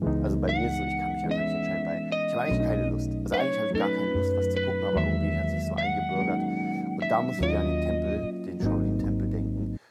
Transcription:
<<
  \new Staff \with { instrumentName = "Lead electric guitar" } { \time 6/8 \key cis \dorian \tempo 4. = 49 r8 fis''4 e''4 dis''8~ | dis''8 r8 cis''8 b'4 b'8 | e''4 fis''4. e''8 | dis''4 r2 | }
  \new Staff \with { instrumentName = "Reed electric piano" } { \time 6/8 \key cis \dorian <e gis b dis'>4. <e gis b cis'>4. | <fis a cis' d' dis'>4. <fis a cis' dis'>4. | <dis fis gis ais>4. <fis gis ais cis' dis'>4. | <fis ais cis' eis'>4. <fis ais bis dis'>4. | }
  \new Staff \with { instrumentName = "Fingered electric bass" } { \clef bass \time 6/8 \key cis \dorian cis,2. | b,,4 r4 fis,4 | e,2. | dis,4 r8 gis,,8 gis,,4 | }
>>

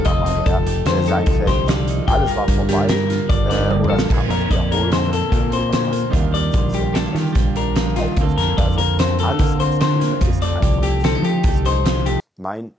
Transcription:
<<
  \new Staff \with { instrumentName = "Clean electric guitar" } { \time 5/4 \key bes \major \tempo 4 = 147 ees''4 a'4 c''8 a'4 c''8 d''4 | g''8 bes'4 g'8 bes'4 d''8 d''4 a'8 | r8 bes'8 d''8 bes'8 c''8 a'4 c''8 c''4 | r8 d''4 g'8 a'8 g'4 bes'4 f'8 |
r8 bes'8 d''8 bes'8 c''8 a'4 c''8 c''4 | r8 d''4 g'8 a'8 g'4 c''4 g'8 | }
  \new Staff \with { instrumentName = "Clean electric guitar" } { \time 5/4 \key bes \major << { a'8 c'16 ees'8. g'4 ees'4 g'8 a'8 ees'8 | <g f' bes' d''>8 f'4 bes'4 f'4 bes'8 d''8 f'8 | r4 a'4 c'8 a'4 c'4. | <g d' f' bes'>4 f'4 d'8 f'4 d'4. |
<bes c' f' a'>4 f'4 c'8 f'4 c'4.~ | c'4 g'4 c'16 ees'16 g'4 ees'4. | } \\ { <f g>4. a4. f4 f4 | g,4. g4. d4 g,4 | bes,8 bes4 bes4. bes4 bes,8 bes8 | ees8 g4 g4. g4 f8 ees8 |
d8 bes4 bes4. bes4 d8 bes8 | f8 a4 a4. a4 f8 a8 | } >> }
  \new Staff \with { instrumentName = "Fingered electric bass" } { \clef bass \time 5/4 \key bes \major f,,4 f,,4 f,4 c,16 r16 c,4. | g,,8 r8 g,2 g,,4. a,,8 | bes,,8 f,8 f,2 bes,2 | ees,4 bes,,4. ees8 bes,,2 |
d,8 f,8 f,2 d2 | f,4 c,4. f8 c,2 | }
  \new DrumStaff \with { instrumentName = "Drums" } \drummode { \time 5/4 <hh bd>8 hh8 <hh bd>8 hh8 <hh sn>8 hh8 <hh bd>8 <hh bd sn>8 <hh sn>8 hh8 | <hh bd>8 hh8 <hh bd>8 <hh sn>8 <hh sn>8 <hh sn>8 <hh bd>8 <hh sn>8 \tuplet 3/2 { tommh8 toml8 sn8 } | <cymc bd>8 hh8 <hh bd>8 hh8 <hh sn>8 hh8 <hh bd>8 hh8 <hh sn>8 hh8 | <hh bd>8 hh8 <hh bd>8 hh8 <hh sn>8 <hh sn>8 <hh bd sn>8 hh8 <hh sn>8 <hh sn>8 |
<hh bd>8 <hh sn>8 <hh bd>8 hh8 <hh sn>8 hh8 <hh bd>8 hh8 <hh sn>8 <hh sn>8 | <hh bd>8 hh8 <hh bd>8 hh8 <hh sn>8 hh8 <hh bd>8 hh8 <hh sn>8 hh8 | }
>>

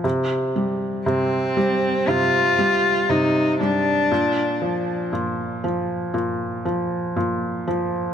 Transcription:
<<
  \new Staff \with { instrumentName = "Cello" } { \time 4/4 \key bes \major \tempo 4 = 59 r4 c'4 f'4 ees'8 d'8~ | d'4 r2. | }
  \new Staff \with { instrumentName = "Felt piano" } { \clef bass \time 4/4 \key bes \major c8 g8 c8 g8 c8 g8 c8 g8 | bes,8 f8 bes,8 f8 bes,8 f8 bes,8 f8 | }
>>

